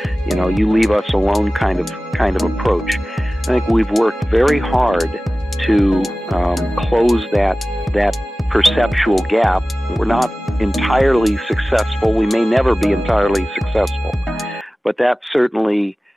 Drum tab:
HH |-x-x-x-x|-x-x-x-x|-x-x-x-x|-x-x-x-x|
BD |o-o-o-o-|o-o-o-o-|o-o-o-o-|o-o-o-o-|

HH |-x-x-x-x|-x-x-x-x|-x-x-x-x|
BD |o-o-o-o-|o-o-o-o-|o-o-o-o-|